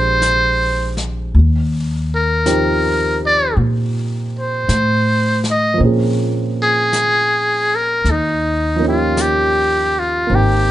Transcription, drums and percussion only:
0.22 brush sweep soft
0.22 snare soft
0.22 hi-hat pedal soft
0.97 snare soft
1.35 brush sweep soft
2.46 brush sweep soft
2.46 snare soft
2.46 hi-hat pedal soft
3.57 brush sweep soft
4.69 brush sweep soft
4.69 snare soft
4.69 hi-hat pedal soft
5.44 snare soft
5.82 brush sweep soft
6.93 brush sweep soft
6.93 snare soft
6.93 hi-hat pedal soft
8.05 brush sweep soft
8.05 snare soft
9.17 brush sweep soft
9.17 snare soft
9.17 hi-hat pedal soft
10.29 brush sweep soft

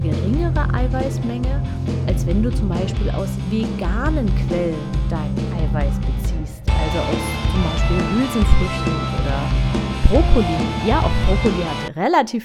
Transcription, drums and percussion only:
0.12 snare medium
0.12 open hi-hat medium
0.33 kick medium
0.33 open hi-hat soft
0.55 kick medium
0.55 open hi-hat medium
0.78 kick medium
0.78 open hi-hat soft
0.90 snare soft
1.00 snare loud
1.00 open hi-hat medium
1.22 open hi-hat soft
1.43 kick loud
1.43 open hi-hat medium
1.66 open hi-hat soft
1.87 snare medium
1.87 open hi-hat medium
2.10 kick medium
2.10 open hi-hat soft
2.31 kick medium
2.31 open hi-hat medium
2.52 kick medium
2.52 open hi-hat soft
2.75 snare loud
2.75 open hi-hat medium
2.97 kick medium
2.97 open hi-hat soft
3.18 open hi-hat medium
3.41 open hi-hat soft
3.63 snare loud
3.63 open hi-hat medium
3.84 kick medium
3.84 open hi-hat soft
4.06 kick medium
4.06 open hi-hat medium
4.28 kick medium
4.28 open hi-hat soft
4.40 snare soft
4.50 snare loud
4.50 open hi-hat medium
4.73 open hi-hat soft
4.93 kick loud
4.93 open hi-hat medium
5.15 open hi-hat soft
5.37 snare medium
5.37 open hi-hat medium
5.59 kick medium
5.59 open hi-hat soft
5.81 kick loud
5.81 open hi-hat medium
6.02 kick medium
6.02 open hi-hat soft
6.24 kick loud
6.24 crash medium
6.67 kick loud
6.67 crash loud
6.90 open hi-hat medium
7.02 snare soft
7.12 snare loud
7.12 open hi-hat medium
7.34 open hi-hat medium
7.45 kick medium
7.56 kick medium
7.56 open hi-hat medium
7.68 snare soft
7.77 kick medium
7.77 open hi-hat medium
7.99 snare loud
7.99 open hi-hat medium
8.20 open hi-hat medium
8.42 kick loud
8.42 open hi-hat medium
8.64 open hi-hat medium
8.76 snare soft
8.86 snare loud
8.86 open hi-hat medium
9.07 open hi-hat medium
9.18 kick medium
9.29 kick loud
9.29 open hi-hat medium
9.51 kick medium
9.51 open hi-hat medium
9.74 snare loud
9.74 open hi-hat medium
9.94 open hi-hat medium
10.15 kick loud
10.15 open hi-hat medium
10.38 open hi-hat medium
10.50 snare soft
10.59 snare loud
10.59 open hi-hat medium
10.81 open hi-hat medium
10.91 kick medium
11.02 kick medium
11.02 open hi-hat medium
11.23 kick medium
11.23 open hi-hat medium
11.45 snare loud
11.45 open hi-hat medium
11.67 open hi-hat medium

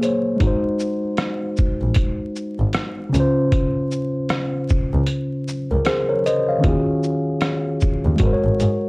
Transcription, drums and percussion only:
0.03 closed hi-hat soft
0.03 shaker soft
0.40 kick loud
0.40 closed hi-hat medium
0.80 shaker soft
1.17 cross-stick loud
1.17 closed hi-hat medium
1.57 kick medium
1.57 shaker soft
1.94 kick medium
1.94 closed hi-hat medium
2.36 shaker soft
2.73 cross-stick loud
2.73 closed hi-hat medium
3.14 closed hi-hat soft
3.14 shaker medium
3.52 kick medium
3.52 closed hi-hat medium
3.91 shaker soft
4.29 cross-stick loud
4.29 closed hi-hat medium
4.69 kick medium
4.69 shaker soft
5.06 closed hi-hat medium
5.48 shaker soft
5.85 cross-stick loud
5.85 closed hi-hat medium
6.26 closed hi-hat soft
6.26 shaker medium
6.64 kick loud
6.64 closed hi-hat medium
7.03 shaker soft
7.41 cross-stick loud
7.41 closed hi-hat medium
7.81 kick medium
7.81 shaker soft
8.18 kick medium
8.18 closed hi-hat medium
8.60 closed hi-hat soft
8.60 shaker soft

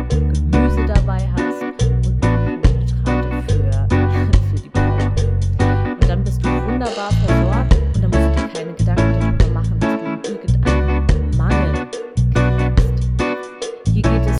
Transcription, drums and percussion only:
0.10 closed hi-hat medium
0.10 cowbell medium
0.35 closed hi-hat medium
0.53 closed hi-hat medium
0.95 kick medium
0.95 cross-stick loud
0.95 closed hi-hat medium
1.19 closed hi-hat soft
1.37 closed hi-hat medium
1.79 closed hi-hat loud
1.79 cowbell medium
2.03 closed hi-hat medium
2.23 closed hi-hat medium
2.63 kick loud
2.63 cross-stick loud
2.63 closed hi-hat medium
2.63 cowbell medium
2.88 closed hi-hat soft
3.06 closed hi-hat medium
3.48 closed hi-hat medium
3.48 cowbell medium
3.72 closed hi-hat medium
3.90 closed hi-hat medium
4.33 kick loud
4.33 cross-stick loud
4.33 closed hi-hat medium
4.57 closed hi-hat soft
4.75 closed hi-hat medium
5.00 cross-stick medium
5.17 closed hi-hat loud
5.17 cowbell medium
5.42 closed hi-hat medium
5.60 closed hi-hat medium
6.01 kick loud
6.01 cross-stick medium
6.01 closed hi-hat medium
6.01 cowbell medium
6.26 closed hi-hat soft
6.44 closed hi-hat medium
6.85 crash medium
6.85 cowbell medium
6.85 vibraslap medium
7.11 closed hi-hat medium
7.28 closed hi-hat medium
7.53 closed hi-hat soft
7.71 kick loud
7.71 cross-stick loud
7.71 closed hi-hat medium
7.71 cowbell medium
7.94 closed hi-hat soft
8.13 closed hi-hat medium
8.37 cross-stick medium
8.37 closed hi-hat soft
8.55 closed hi-hat medium
8.55 cowbell medium
8.79 closed hi-hat medium
8.98 closed hi-hat medium
9.21 closed hi-hat soft
9.40 kick loud
9.40 cross-stick loud
9.40 closed hi-hat medium
9.40 cowbell medium
9.64 closed hi-hat medium
9.81 closed hi-hat medium
10.24 closed hi-hat medium
10.24 cowbell medium
10.48 closed hi-hat medium
10.67 cross-stick medium
10.67 closed hi-hat medium
11.09 kick loud
11.09 cross-stick loud
11.09 closed hi-hat medium
11.09 cowbell medium
11.33 closed hi-hat medium
11.51 closed hi-hat medium
11.75 closed hi-hat soft
11.93 closed hi-hat medium
11.93 cowbell medium
12.17 closed hi-hat medium
12.36 closed hi-hat medium
12.59 closed hi-hat soft
12.77 kick loud
12.77 cross-stick loud
12.77 closed hi-hat medium
12.77 cowbell medium
13.02 closed hi-hat medium
13.19 closed hi-hat medium
13.43 closed hi-hat soft
13.62 closed hi-hat loud
13.62 cowbell medium
13.86 closed hi-hat medium
14.04 closed hi-hat medium
14.28 closed hi-hat soft

